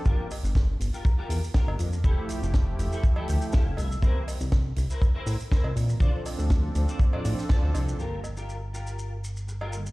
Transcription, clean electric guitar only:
X:1
M:4/4
L:1/16
Q:1/4=121
K:Gdor
V:1 name="Clean electric guitar"
[FGB]2 z4 z [FGB] z [FGB] z2 [FGB]2 z2 | [EGA]2 z4 z [EGA] z [EGA] g2 [EGAf]2 e2 | [EBc]2 z4 z [EBc] z [EBc] z2 [EBc]2 z2 | [Fcd]2 z4 z [Fcd] z [Fcd] z2 [Fcd]2 z2 |
[FGB]2 z [FGB] z2 [FGB]3 z4 [FGB] z2 |]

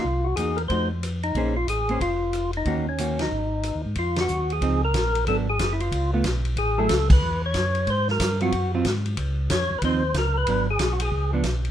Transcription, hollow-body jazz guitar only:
X:1
M:4/4
L:1/8
Q:"Swing" 1/4=184
K:Bbm
V:1 name="Hollow-body jazz guitar"
z2 [B,EG] z [F,=A,EG] z3 | [B,DAc] z2 [B,DAc] z4 | [E,B,DG] z [E,B,DG] z4 z | [K:Abmix] z4 [F,CE] z3 |
[G,_C=D] z4 [=A,CF] z2 | z [G,=A,_F_A] z6 | z3 [G,CF] z [G,CF] z2 | z4 [F,CE] z3 |
[G,_C=D] z4 [F,CD] z2 |]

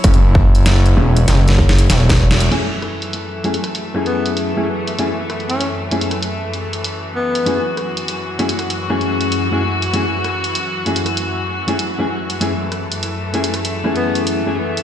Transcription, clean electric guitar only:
X:1
M:4/4
L:1/16
Q:"Swing 16ths" 1/4=97
K:F#m
V:1 name="Clean electric guitar"
[A,CEG] z4 z [A,CEG] z8 z | [F,,A,CEG] z4 z [F,,A,CEG] z2 [F,,A,CEG]4 [F,,A,CEG] z2 | [F,,A,CEG] z4 z [F,,A,CEG] z8 z | [F,,A,CEG] z4 z [F,,A,CEG] z2 [F,,A,CEG]4 [F,,A,CEG] z2 |
[F,,A,CEG] z4 z [F,,A,CEG] z4 [F,,A,CEG] z [F,,A,CEG] z2 | [F,,A,CEG] z4 z [F,,A,CEG] z2 [F,,A,CEG]4 [F,,A,CEG] z2 |]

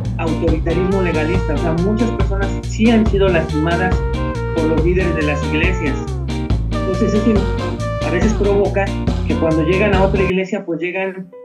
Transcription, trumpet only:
X:1
M:4/4
L:1/16
Q:1/4=140
K:Bb
V:1 name="Trumpet"
z4 z3/2 _G/2 =G2 A2 B4 G2 | F4 z8 z2 G2 | A2 B4 c2 B4 z2 d2 | c2 B2 A6 z4 d2- |
d4 B2 c2 d4 A2 z2 | z6 c6 B2 c2 |]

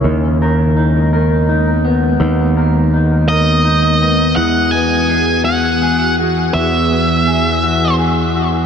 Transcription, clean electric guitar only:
X:1
M:6/8
L:1/8
Q:3/8=55
K:Elyd
V:1 name="Clean electric guitar"
D, A D A D B, | D, A D A D B, | E, B, G F G F | E, B, G F G F |]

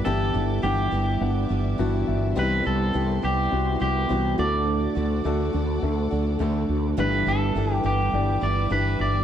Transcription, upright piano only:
X:1
M:4/4
L:1/16
Q:1/4=104
K:G
V:1 name="Upright piano"
[B,DEG]3 z [B,DEf]3 z [B,DEf]3 z [B,DEF]3 z | [B,C_E=EG]3 z [B,CEG]3 z [B,CEF]3 z [B,CEF]2 [A,DFA]2- | [A,DFA]2 z2 [A,DFA]3 z [A,DFA]3 z [A,DFA]3 z | [DEGB]3 z [DEGA]3 z [DEGd]3 z [DEGB]3 z |]
V:2 name="Upright piano" clef=bass
[G,,G,]6 z6 a g e2 | G,,6 z8 A,,2- | A,,4 z12 | [G,,D,]6 z8 z2 |]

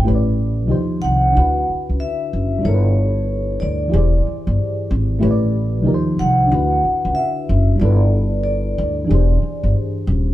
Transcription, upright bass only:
X:1
M:4/4
L:1/16
Q:"Swing 16ths" 1/4=93
K:D
V:1 name="Upright bass" clef=bass
A,,,4 _E,,2 =C,,2 D,,2 z ^C,, z2 F,,,2 | G,,,6 D,,2 E,,,2 z G,,, z2 ^G,,,2 | A,,,4 _E,,2 =C,,2 D,,2 z ^C,, z2 F,,,2 | G,,,6 D,,2 E,,,2 z G,,, z2 _E,,,2 |]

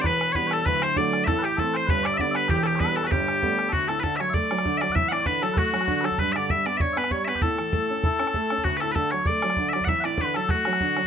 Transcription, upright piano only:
X:1
M:4/4
L:1/8
Q:"Swing" 1/4=195
K:G
V:1 name="Upright piano" clef=bass
[E,,,E,,]2 [E,G,B,]2 [D,,,D,,]2 [D,F,A,]2 | [A,,,A,,]2 [E,A,C]2 [G,,,G,,]2 [D,G,B,]2 | [E,,,E,,]2 [E,G,B,]2 [G,,,G,,]2 [G,A,B,]2 | [K:D] D,, A,, D, F, A, F, D, F, |
A,,, A,, D, F, A, F, D, F, | G,, D, G, B, D B, G, B, | A,, E, A, C E C A, C | D,, A,, D, F, A, F, D, F, |
A,,, A,, D, F, A, F, D, F, |]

